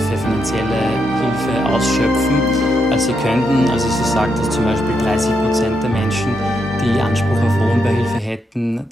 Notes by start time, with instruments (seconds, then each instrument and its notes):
Already playing: double bass section G1, cello section G2, harp G2 D3 A3 C4 D4 G4, french horn section A3, grand piano A3 A#3 D4 G4, clarinet D4, viola section D4, cor anglais A4, violin section A5
0.01 viola section G3
0.22 cello section C2, double bass section C2, grand piano C2, harp C3, viola section C3 D#4, french horn section G3, clarinet D#4, cor anglais G4, violin section G5, flute G6
0.47 viola section D#3
0.70 harp G3, viola section G3, grand piano A#3 D#4 G4
0.96 viola section A#3
1.19 viola section G3, grand piano A#3 D#4 G4, harp D#4
1.43 viola section D#3
1.67 viola section C3, grand piano A#3 D#4 G4, french horn section C4, harp G4, cor anglais C5, violin section C6
1.91 viola section D#3
2.14 viola section G3, grand piano A#3 D#4 G4
2.38 viola section A#3
2.61 viola section G3, grand piano A#3 D#4 G4, harp A#3
2.85 viola section D#3
3.08 double bass section D2, grand piano D2, cello section D2, viola section D3 F4, harp D3, french horn section A#3, clarinet D4, cor anglais A#4, violin section A#5, flute F6
3.31 viola section F3
3.55 harp F3, grand piano F3 D4 F4, viola section A3
3.79 viola section F3
4.02 viola section D3, grand piano F3 D4 F4, harp F4
4.27 viola section F3
4.49 viola section A3, grand piano A3 D4 F4, french horn section A3, cor anglais A4, violin section A5
4.73 viola section F3
4.97 viola section D3, grand piano A3 D4 F4, harp F4
5.21 viola section F3
5.44 viola section A3, grand piano A3 D4 F4, harp D4
5.67 viola section F3
5.90 double bass section G1, cello section G2, grand piano G2, harp G2, timpani G2, viola section D3 G4, french horn section G3, clarinet A#3, cor anglais G4, violin section G5, flute A6
6.14 viola section G3
6.38 harp D3, viola section A3, grand piano A#3 D4 G4
6.63 viola section A#3
6.86 viola section A3, grand piano A#3 D4 G4, harp D4
7.11 viola section G3
7.33 viola section D3, french horn section A#3, grand piano A#3 D4 G4, harp G4, cor anglais A#4, violin section A#5
7.60 viola section G3
7.83 viola section A3, grand piano A#3 D4 G4
8.09 viola section A#3